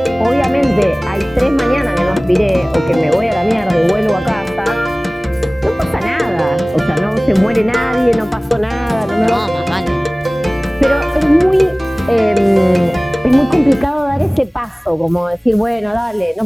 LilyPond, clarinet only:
\new Staff \with { instrumentName = "Clarinet" } { \time 4/4 \key f \major \tempo 4 = 156 f''8 f''4. d''8 c''4 bes'8~ | bes'8 d''4 e''2 f''8~ | f''4. d''4 c''8 d''4 | d''4. c''2 f''8~ |
f''4 r8 d''4 c''8 c''8 bes'8~ | bes'4 r2 r8 f''8~ | f''4. d''4 c''8 d''4 | d''4 d''8 c''2 f''8~ |
f''4. d''4. r8 c''8 | }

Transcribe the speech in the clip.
obviamente hay tres mañanas que no aspiré o que me voy a la mierda y vuelvo a casa, no pasa nada. O sea, no se muere nadie, no pasó nada, no me No, va- más vale. pero es muy eh, es muy complicado dar ese paso, como decir, bueno, dale, no